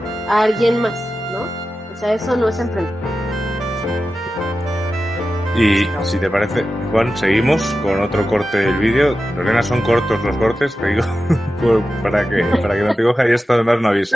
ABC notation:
X:1
M:4/4
L:1/16
Q:1/4=112
K:F
V:1 name="Bandoneon"
f12 z4 | z4 A2 B2 c2 d2 c2 B2 | c2 d2 e2 d2 c4 z4 | z4 A2 =B2 d2 e2 f2 g2 |
c2 d2 e2 c2 c4 z4 | z4 A2 B2 c2 d2 c2 A2 |]
V:2 name="Grand piano" clef=bass
[F,,F,A,CA]2 z2 [C,,C,F,A,CA]6 [F,,F,A,CA]6 | [F,,F,A,CA]6 [C,,C,F,A,CA]6 [F,,F,A,CA]2 z2 | [F,,F,CDA]6 [F,,F,CDA]6 [F,,F,CDA]2 z/2 E,,/2 F,,/2 _G,,/2 | [G,,,G,,F,=B,DG]6 [D,,D,F,B,DG]6 [G,,,G,,F,B,DG]2 z2 |
[C,,C,E,G,CG]6 [G,,,G,,E,G,CG]6 [C,,C,E,G,CG]2 z2 | [F,,C,F,A,F]6 [C,,C,F,A,F]6 [F,,C,F,A,F]2 z/2 G,,,/2 _A,,,/2 z/2 |]
V:3 name="Double bass" clef=bass
z16 | F,,6 C,,6 F,,2 z2 | F,,6 F,,6 F,,2 F,,,2 | G,,,6 D,,6 G,,,2 z2 |
C,,6 G,,,6 C,,2 z2 | F,,6 C,,6 F,,2 _A,,,2 |]